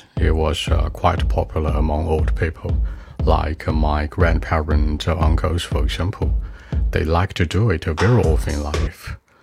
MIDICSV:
0, 0, Header, 1, 2, 480
1, 0, Start_track
1, 0, Tempo, 504202
1, 163, Time_signature, 4, 2, 24, 8
1, 8454, End_track
2, 0, Start_track
2, 0, Title_t, "Drums"
2, 162, Note_on_c, 9, 36, 110
2, 257, Note_off_c, 9, 36, 0
2, 642, Note_on_c, 9, 36, 107
2, 737, Note_off_c, 9, 36, 0
2, 1122, Note_on_c, 9, 36, 105
2, 1217, Note_off_c, 9, 36, 0
2, 1602, Note_on_c, 9, 36, 109
2, 1697, Note_off_c, 9, 36, 0
2, 2082, Note_on_c, 9, 36, 114
2, 2177, Note_off_c, 9, 36, 0
2, 2562, Note_on_c, 9, 36, 111
2, 2657, Note_off_c, 9, 36, 0
2, 3042, Note_on_c, 9, 36, 113
2, 3137, Note_off_c, 9, 36, 0
2, 3522, Note_on_c, 9, 36, 113
2, 3617, Note_off_c, 9, 36, 0
2, 4002, Note_on_c, 9, 36, 115
2, 4097, Note_off_c, 9, 36, 0
2, 4482, Note_on_c, 9, 36, 114
2, 4578, Note_off_c, 9, 36, 0
2, 4962, Note_on_c, 9, 36, 115
2, 5057, Note_off_c, 9, 36, 0
2, 5442, Note_on_c, 9, 36, 113
2, 5537, Note_off_c, 9, 36, 0
2, 5922, Note_on_c, 9, 36, 115
2, 6017, Note_off_c, 9, 36, 0
2, 6402, Note_on_c, 9, 36, 117
2, 6497, Note_off_c, 9, 36, 0
2, 7603, Note_on_c, 9, 39, 86
2, 7698, Note_off_c, 9, 39, 0
2, 7838, Note_on_c, 9, 42, 88
2, 7842, Note_off_c, 9, 42, 0
2, 7842, Note_on_c, 9, 42, 78
2, 7843, Note_on_c, 9, 36, 114
2, 7938, Note_off_c, 9, 36, 0
2, 7938, Note_off_c, 9, 42, 0
2, 7985, Note_on_c, 9, 42, 44
2, 8080, Note_off_c, 9, 42, 0
2, 8084, Note_on_c, 9, 46, 104
2, 8085, Note_on_c, 9, 42, 61
2, 8179, Note_off_c, 9, 46, 0
2, 8180, Note_off_c, 9, 42, 0
2, 8319, Note_on_c, 9, 38, 120
2, 8322, Note_on_c, 9, 36, 113
2, 8322, Note_on_c, 9, 42, 82
2, 8331, Note_off_c, 9, 42, 0
2, 8331, Note_on_c, 9, 42, 77
2, 8415, Note_off_c, 9, 38, 0
2, 8418, Note_off_c, 9, 36, 0
2, 8426, Note_off_c, 9, 42, 0
2, 8454, End_track
0, 0, End_of_file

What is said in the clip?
it was uh, quite popular among old people, like my grandparents or uncles, for example. They like to do it very often in life,